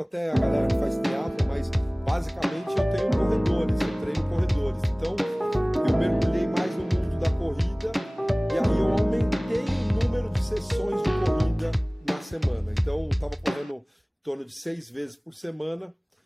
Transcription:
0.32 3.06 C3 medium
0.32 3.08 G3 medium
0.36 0.68 A1 loud
0.36 3.09 A3 medium
0.36 3.10 B3 medium
0.36 kick loud
0.36 closed hi-hat medium
0.42 3.11 E4 medium
0.70 kick medium
0.70 closed hi-hat medium
1.05 snare loud
1.05 snare medium
1.05 closed hi-hat loud
1.27 muted fingered electric bass stroke soft
1.39 2.39 E1 medium
1.39 kick medium
1.39 closed hi-hat medium
1.73 kick loud
1.73 closed hi-hat loud
2.08 kick medium
2.08 closed hi-hat medium
2.29 closed hi-hat medium
2.42 snare loud
2.42 snare medium
2.42 closed hi-hat loud
2.67 2.78 G4 medium
2.77 2.97 A1 medium
2.77 2.98 D5 medium
2.77 kick medium
2.77 closed hi-hat medium
2.98 3.31 C5 medium
2.98 closed hi-hat medium
3.08 5.48 B2 medium
3.08 5.49 F#3 medium
3.12 3.44 G#1 loud
3.12 5.50 G#3 medium
3.12 5.51 A#3 medium
3.12 kick loud
3.12 closed hi-hat medium
3.18 4.84 D#4 medium
3.46 kick medium
3.46 closed hi-hat medium
3.69 kick medium
3.80 snare loud
3.80 snare medium
3.80 closed hi-hat loud
4.03 muted fingered electric bass stroke soft
4.15 5.16 F#1 medium
4.15 closed hi-hat medium
4.38 kick medium
4.49 kick loud
4.49 closed hi-hat loud
4.84 kick medium
4.84 closed hi-hat medium
5.05 closed hi-hat medium
5.18 5.40 A#4 medium
5.18 snare loud
5.18 snare medium
5.18 closed hi-hat loud
5.40 5.53 G#4 medium
5.53 5.73 G#1 medium
5.53 5.75 F#4 medium
5.53 closed hi-hat medium
5.74 6.08 D#4 medium
5.74 closed hi-hat medium
5.84 8.58 C3 medium
5.84 8.59 G3 medium
5.88 6.20 A1 loud
5.88 8.60 A3 medium
5.88 8.62 B3 medium
5.88 kick loud
5.88 closed hi-hat medium
5.94 8.63 E4 medium
6.22 kick medium
6.22 closed hi-hat medium
6.56 snare loud
6.56 snare medium
6.56 closed hi-hat loud
6.79 muted fingered electric bass stroke soft
6.91 7.91 E1 medium
6.91 kick medium
6.91 closed hi-hat medium
7.25 kick loud
7.25 closed hi-hat loud
7.59 kick medium
7.59 closed hi-hat medium
7.81 closed hi-hat medium
7.94 snare loud
7.94 snare medium
7.94 closed hi-hat medium
8.18 8.30 G4 medium
8.29 8.49 A1 medium
8.29 8.50 D5 medium
8.29 kick medium
8.29 closed hi-hat medium
8.50 8.83 C5 medium
8.50 closed hi-hat medium
8.60 10.99 B2 medium
8.60 11.00 F#3 medium
8.64 8.96 G#1 loud
8.64 11.02 G#3 medium
8.64 11.03 A#3 medium
8.64 kick loud
8.64 closed hi-hat medium
8.69 10.36 D#4 medium
8.98 kick medium
8.98 closed hi-hat medium
9.21 kick medium
9.32 snare loud
9.32 snare medium
9.32 closed hi-hat loud
9.55 muted fingered electric bass stroke soft
9.55 closed hi-hat soft
9.66 10.67 F#1 medium
9.66 open hi-hat medium
9.90 kick medium
10.01 kick loud
10.01 closed hi-hat medium
10.35 kick medium
10.35 closed hi-hat medium
10.56 closed hi-hat medium
10.70 10.91 A#4 medium
10.70 kick medium
10.70 closed hi-hat loud
10.92 11.05 G#4 medium
11.05 11.25 G#1 medium
11.05 11.26 F#4 medium
11.05 snare medium
11.05 closed hi-hat medium
11.26 11.40 D#4 medium
11.26 kick medium
11.26 closed hi-hat medium
11.40 11.71 A1 loud
11.40 kick loud
11.40 closed hi-hat medium
11.73 kick medium
11.73 closed hi-hat medium
12.08 snare loud
12.08 snare medium
12.08 closed hi-hat loud
12.31 muted fingered electric bass stroke soft
12.43 13.43 E1 medium
12.43 kick medium
12.43 closed hi-hat medium
12.77 kick loud
12.77 closed hi-hat loud
13.11 kick medium
13.11 closed hi-hat medium
13.32 closed hi-hat medium
13.46 snare loud
13.46 snare medium
13.46 closed hi-hat medium

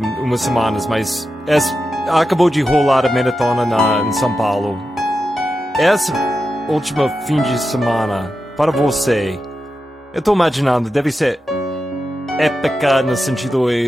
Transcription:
0.00 0.39 E2 medium
0.00 0.41 G#3 soft
0.00 0.41 C#4 soft
0.00 0.42 G#4 soft
0.00 0.44 G#5 medium
0.00 0.44 A5 loud
0.41 1.53 E2 medium
0.41 1.53 G#3 soft
0.41 1.54 C#4 soft
0.41 1.58 G#5 loud
0.45 1.55 G#4 soft
1.53 3.77 F2 medium
1.53 3.77 G#3 soft
1.53 3.78 C#4 soft
1.53 1.95 A5 loud
1.58 3.79 G#4 medium
1.92 2.68 G#5 medium
2.66 3.07 F#5 loud
3.05 3.45 F5 loud
3.41 3.81 G#5 loud
3.75 6.11 F#2 medium
3.75 6.11 A3 medium
3.75 6.13 C#4 medium
3.75 4.20 B5 loud
3.81 6.13 F#4 medium
4.17 4.99 A5 loud
4.97 5.38 G#5 loud
5.37 5.77 F#5 loud
5.75 6.17 A5 loud
6.11 7.34 A1 medium
6.11 7.35 A3 medium
6.11 7.36 C#4 medium
6.11 6.98 G#5 loud
6.16 7.37 F#4 medium
6.96 7.40 F#5 medium
7.35 8.69 B1 medium
7.35 8.70 G#3 soft
7.35 8.70 D4 medium
7.35 7.83 E5 loud
7.40 8.72 G#4 medium
7.82 8.75 D5 medium
8.70 11.43 C#2 medium
8.70 11.44 G#3 soft
8.70 11.44 F4 soft
8.70 11.04 C#5 medium
8.75 11.45 G#4 soft
11.48 13.53 F#2 medium
11.48 12.30 C#5 medium
11.92 12.55 C#3 soft
12.28 12.67 F#4 soft
12.28 12.68 A4 soft
12.28 12.50 F#5 medium
12.47 12.69 D5 medium
12.66 13.05 F#4 soft
12.66 13.06 A4 soft
12.66 12.88 E5 medium
12.87 13.09 C#5 medium
13.07 13.53 F#3 soft
13.07 13.53 D5 medium
13.49 13.53 F#4 soft
13.49 13.53 A4 soft

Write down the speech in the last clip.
umas semanas, mas acabou de rolar a maratona na, em São Paulo. Esse último fim de semana, para você, eu estou imaginando, deve ser épica no sentido,